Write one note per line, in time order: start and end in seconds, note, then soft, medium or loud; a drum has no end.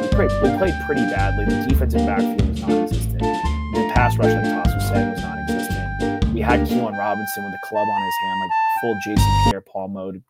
0.00 0.14 C5 loud
0.00 snare soft
0.12 0.43 G1 medium
0.12 0.44 D5 medium
0.12 kick loud
0.28 snare soft
0.41 0.55 A#3 medium
0.41 0.56 D4 medium
0.41 0.56 G4 medium
0.41 0.56 A#4 medium
0.41 0.49 G5 loud
0.41 snare soft
0.48 0.54 F5 medium
0.57 1.67 G5 loud
0.64 0.95 D2 medium
0.64 snare soft
0.94 1.08 A#3 medium
0.94 1.08 D4 medium
0.94 1.08 G4 medium
0.94 1.09 A#4 medium
0.94 snare soft
1.07 snare soft
1.16 1.48 G1 medium
1.16 snare soft
1.46 1.60 A#3 medium
1.46 1.61 D4 medium
1.46 1.61 G4 medium
1.46 1.61 A#4 medium
1.46 snare soft
1.69 2.11 D2 loud
1.69 kick medium
1.94 2.08 A#3 medium
1.94 2.09 D4 medium
1.94 2.09 G4 medium
1.94 2.09 A#4 medium
1.94 snare soft
2.16 2.30 A#3 medium
2.16 2.30 D4 medium
2.16 2.31 G4 medium
2.16 2.31 A#4 medium
2.16 snare soft
2.38 2.70 D2 medium
2.38 kick loud
2.55 snare soft
2.67 2.82 A3 medium
2.67 2.82 D4 medium
2.67 2.83 F4 medium
2.67 2.83 A4 medium
2.67 snare soft
2.91 3.23 A1 medium
2.91 snare soft
3.20 3.34 A3 medium
3.20 3.35 D4 medium
3.20 3.35 F4 medium
3.20 3.35 A4 medium
3.20 3.45 A5 medium
3.20 snare soft
3.32 snare soft
3.44 3.75 D2 medium
3.44 3.75 C6 loud
3.44 snare soft
3.73 3.87 A3 medium
3.73 3.87 D4 medium
3.73 3.87 F4 medium
3.73 3.88 A4 medium
3.73 3.98 A#5 medium
3.73 snare soft
3.96 4.38 A1 loud
3.96 4.09 A5 loud
3.96 kick medium
4.22 4.35 A3 medium
4.22 4.35 D4 medium
4.22 4.36 F4 medium
4.22 4.36 A4 medium
4.22 4.64 G5 loud
4.22 snare soft
4.42 4.56 A3 medium
4.42 4.57 D4 medium
4.42 4.57 F4 medium
4.42 4.57 A4 medium
4.42 snare soft
4.65 4.97 G1 loud
4.65 4.97 F5 medium
4.65 kick loud
4.79 snare soft
4.94 5.09 A#3 medium
4.94 5.09 D4 medium
4.94 5.09 G4 medium
4.94 5.09 A#4 medium
4.94 6.19 G5 medium
4.94 snare soft
5.16 5.49 D2 medium
5.16 snare soft
5.47 5.61 A#3 medium
5.47 5.62 D4 medium
5.47 5.62 G4 medium
5.47 5.62 A#4 medium
5.47 snare soft
5.58 snare soft
5.69 6.02 G1 medium
5.69 snare soft
5.99 6.14 A#3 medium
5.99 6.14 D4 medium
5.99 6.15 G4 medium
5.99 6.15 A#4 medium
5.99 snare soft
6.22 6.64 D2 loud
6.22 kick medium
6.48 6.62 A#3 medium
6.48 6.62 D4 medium
6.48 6.62 G4 medium
6.48 6.63 A#4 medium
6.48 snare soft
6.69 6.83 A#3 medium
6.69 6.83 D4 medium
6.69 6.84 G4 medium
6.69 6.84 A#4 medium
6.69 snare soft
6.92 7.70 G5 loud
7.75 7.97 A5 medium
7.97 8.45 A#5 loud
8.51 8.76 A5 loud
8.77 9.15 G5 medium
9.16 9.47 G1 loud
9.16 9.51 A#5 loud
9.16 kick loud
9.45 9.51 A#3 medium
9.45 9.51 D4 medium
9.45 9.51 G4 medium
9.45 9.51 A#4 medium
9.45 9.51 D5 medium
9.45 snare soft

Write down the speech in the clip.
We played we played pretty badly. The defensive backfield was non-existent. The pass rush, like Toss was saying, was non-existent. We had Keilan Robinson with a club on his hand, like full Jason Pierre-Paul mode,